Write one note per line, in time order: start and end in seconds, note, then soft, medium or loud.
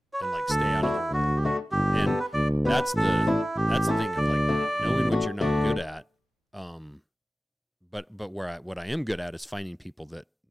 0.13 0.20 C#5 medium
0.22 0.51 B4 medium
0.49 0.89 D2 medium
0.49 0.80 A4 medium
0.83 0.96 A3 soft
0.83 0.96 D4 soft
0.83 1.12 E4 medium
0.83 0.96 F#4 medium
1.10 1.50 D2 medium
1.10 1.38 F#4 medium
1.37 1.44 G4 soft
1.44 1.57 A3 soft
1.44 1.57 D4 soft
1.44 1.57 F#4 medium
1.44 1.58 F#4 soft
1.72 2.12 G1 medium
1.72 2.06 G4 medium
2.06 2.18 B3 soft
2.06 2.18 D4 soft
2.06 2.19 G4 medium
2.06 2.19 A4 medium
2.20 2.26 B4 medium
2.34 2.73 D2 medium
2.34 2.48 D5 medium
2.65 2.79 B3 medium
2.65 2.79 D4 soft
2.65 2.79 G4 medium
2.65 2.93 B4 medium
2.95 3.34 A1 loud
2.95 3.29 A4 loud
3.27 3.40 A3 medium
3.27 3.40 D4 soft
3.27 3.57 E4 medium
3.27 3.40 E4 medium
3.56 3.96 A1 medium
3.56 3.90 G4 medium
3.87 4.01 A3 soft
3.87 4.01 C#4 soft
3.87 4.02 E4 medium
3.87 4.19 A4 medium
4.17 4.57 D2 medium
4.17 5.09 D5 medium
4.49 4.63 A3 soft
4.49 4.63 D4 soft
4.49 4.63 F#4 soft
4.80 5.20 A1 medium
5.11 5.25 A3 medium
5.11 5.25 D4 medium
5.11 5.25 F#4 medium
5.41 5.72 D2 medium
5.41 5.72 A3 medium
5.41 5.72 D4 soft
5.41 5.72 F#4 medium
5.41 5.73 D5 medium